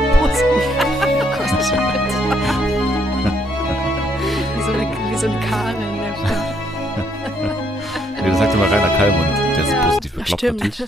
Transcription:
Already playing: C#2 A4
0.00 C#4 D#5 A5
0.16 D#4 C#5 F#5
0.34 C#4 B4 D#5 A5
0.50 D#4 C#5 F#5
0.67 C#4 C#5 D#5 A5
0.85 D#4 C#5 F#5
1.03 C#4 D#5 A5
1.20 D#4 C#5 F#5
1.37 C2 C4 D#5 F#5 C6
1.54 D#4 D#5 G#5
1.72 C4 F#5 C6
1.88 D#4 D#5 G#5
2.05 C4 G#4 F#5 C6
2.23 D#4 D#5 G#5
2.41 C4 F#5 C6
2.59 D#4 D#5 G#5
2.76 C4 F#5 C6
2.94 D#4 D#5 G#5
3.11 C4 F#5 C6
3.29 D#4 D#5 G#5
3.47 C#2 E4 E5 C#6
3.64 C#4 C#5 G#5
3.82 E4 E5 C#6
4.00 C#4 C#5 G#5
4.18 E4 E5 C#6
4.37 C#4 C#5 G#5
4.55 E4 G#4 E5 C#6
4.73 C#4 E4 C#5 G#5
4.91 A1 A3 F#4 C#5 A5
5.13 C#4 A4 F#5
5.32 A3 C#5 A5
5.51 C#4 A4 F#5
5.71 G#1 E4 C#5 E5
5.92 C#4 E5 G#5
6.15 E4 C#5 E5
6.33 C#4 E5 G#5
6.54 E4 C#5 E5
6.75 C#4 E5 G#5
6.95 E4 C#5 E5
7.14 C#4 E5 G#5
7.36 D#4 D#5 C6
7.57 C4 C5 G#5
7.77 D#4 D#5 C6
7.97 C4 C5 G#5
8.16 C#2 G#3 C#4 E4 E5 G#5
8.36 C#4
8.55 E4
8.74 G#4
8.93 E4
9.10 C#4
9.28 G#3 G#4 G#5
9.47 C#4
9.66 E4
9.84 G#4

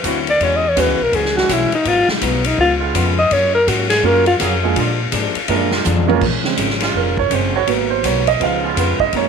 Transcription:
0.04 D2 D3 E3 F#3 C4 D4 E4 F#4, kick, hi-hat pedal, ride
0.27 D5, ride
0.40 E2 E3 G#3 C#4 F#4 C#5, kick, ride
0.56 D#5
0.69 C#5
0.76 D#2 E3 G#3 B3 C#4 F#4, kick, hi-hat pedal, ride
0.80 B4
0.88 C#2
1.00 B1 A#4
1.12 C#2 E3 G#3 C#4 F#4 G#4, kick, ride
1.25 snare
1.36 E3 G#3 C#4 F#4, snare
1.49 B1 E3 G#3 C#4 E4 F#4, kick, hi-hat pedal, ride
1.72 D#4, ride
1.85 G#1 G#2 F#3 B3 D#4 F4, kick, ride
2.08 G#3, muted upright bass stroke, snare
2.21 B1 G#2 F#3 B3 D#4, kick, hi-hat pedal, ride
2.44 D#4, ride
2.58 C#2 C#3 G#3 B3 F4, kick
2.80 C#3 G#3 B3 F4
2.95 F2 C#3 G#3 B3 F4, kick, hi-hat pedal, ride
3.19 D#5
3.31 F#2 F#3 A#3 C#4 F4 C#5, kick, ride
3.55 A#4
3.67 G#2 F#3 A#3 C#4 F4 F#4, kick, hi-hat pedal, ride
3.90 G#4, snare, ride
4.03 F#2 C#3 F#3 A#3 C#4 F4 A#4, kick
4.26 F4, ride
4.39 F2 C#3 F#3 A#3 C#4 F4 G#4, kick, hi-hat pedal, ride
4.63 G#3 A#3 D4 F4 G#4
4.75 A#2 D3 F3 G#3 A#3 D4 F4, kick, ride
5.12 G#2 A#2 F3 G#3 D4, kick, hi-hat pedal, ride
5.35 muted upright bass stroke, ride
5.48 F#2 A#2 F3 G#3 A#3 D4 F4 A#4, kick, ride
5.71 D3 G#3 A#3 F4, snare
5.85 F2 A#2 F3 G#3 D4, hi-hat pedal, mid tom
5.97 mid tom
6.07 G#3 A#3 C#4 F4 A#4, mid tom
6.21 A#1 A#2 F3 G#3 C#4, kick, crash
6.44 C#3 G#3 C4, snare
6.57 G#1 A#2 F3 G#3 C#4, kick, hi-hat pedal, ride
6.70 snare
6.80 C#3 G#3 A#3 F4, snare, ride
6.94 F1 A#2 F3 G#3 C#4 A#4, kick
7.17 C#5, kick
7.30 F#1 A#2 C#3 F3 G#3 C4 C#4 C5, kick, hi-hat pedal, ride
7.53 D#3 G#3 B3 F#4 C#5
7.67 G#1 G#2 F#3 A#3 B3 D#4 B4, kick, ride
7.90 C5
8.03 B1 G#2 F#3 B3 D#4 C#5, kick, hi-hat pedal, ride
8.27 D#5, ride
8.40 C#2 C#3 F3 G#3 B3 D#4 F4 F5, kick, ride
8.63 C#3 G#3 B3 F4 G#4
8.77 F2 C#3 G#3 B3 F4 B4, kick, hi-hat pedal, ride
9.00 D#5, kick
9.13 F#2 F#3 G#3 A#3 C#4 D#4 A#4, kick, ride
9.17 C#5

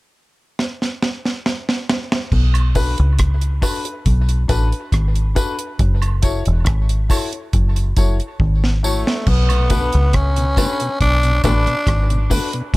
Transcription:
0.59 snare
0.82 snare
1.02 snare
1.25 snare
1.46 snare
1.69 snare
1.89 snare
2.12 snare
2.32 B1, kick, crash
2.54 closed hi-hat, high woodblock
2.75 D4 F#4 A4 B4, kick, open hi-hat, tambourine
2.98 C#2, closed hi-hat
3.19 kick, cross-stick, closed hi-hat
3.41 closed hi-hat
3.62 D4 F#4 A4 B4, kick, open hi-hat, tambourine, high woodblock
3.85 A4 B4, closed hi-hat
4.06 B1, kick, closed hi-hat
4.29 closed hi-hat
4.48 A1 D4 F#4 A4 B4, kick, closed hi-hat, tambourine
4.72 closed hi-hat
4.92 G#1, kick, cross-stick, closed hi-hat
5.16 closed hi-hat
5.35 D4 F#4 A4 B4, kick, closed hi-hat, tambourine
5.59 closed hi-hat
5.79 F#1, kick, closed hi-hat
6.02 closed hi-hat, high woodblock
6.22 E4 F#4 A4 C#5, kick, closed hi-hat, tambourine
6.45 E1, closed hi-hat
6.66 G#1, kick, cross-stick, closed hi-hat
6.89 closed hi-hat
7.09 E4 F#4 A4 C#5, kick, open hi-hat, tambourine, high woodblock
7.33 A4 C#5, closed hi-hat
7.53 F#1, kick, closed hi-hat
7.76 closed hi-hat
7.97 F#1 E4 F#4 A4 C#5, kick, closed hi-hat, tambourine
8.20 closed hi-hat
8.40 G#1, kick
8.64 snare
8.83 A3 E4 F#4 A4 C#5, tambourine
9.07 snare
9.27 B1 B3, kick, crash
9.49 B2, closed hi-hat, high woodblock
9.70 D3 A3 B3 D4 F#4 A4 B4, kick, closed hi-hat, tambourine
9.92 C#2, closed hi-hat
10.13 C#4, kick, cross-stick, closed hi-hat
10.36 B2, closed hi-hat
10.57 D3 A3 B3 D4 F#4 A4 B4, kick, closed hi-hat, tambourine, high woodblock
10.80 B2 A4 B4, closed hi-hat
11.01 B1 D4, kick, closed hi-hat
11.23 B2, closed hi-hat
11.43 A1 D3 A3 B3 D4 F#4 A4 B4, kick, cross-stick, closed hi-hat, tambourine, high woodblock
11.67 B2, closed hi-hat
11.87 G#1, kick, cross-stick, closed hi-hat
12.10 B2, closed hi-hat
12.30 D3 A3 B3 D4 F#4 A4 B4, kick, open hi-hat, tambourine
12.53 B2, closed hi-hat

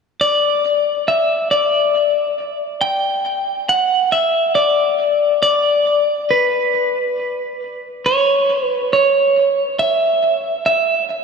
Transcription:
0.21 D5
1.08 E5
1.51 D5
2.81 G5
3.69 F#5
4.12 E5
4.55 D5
5.43 D5
6.31 B4
8.06 C#5
8.66 B4
8.93 C#5
9.79 E5
10.66 E5

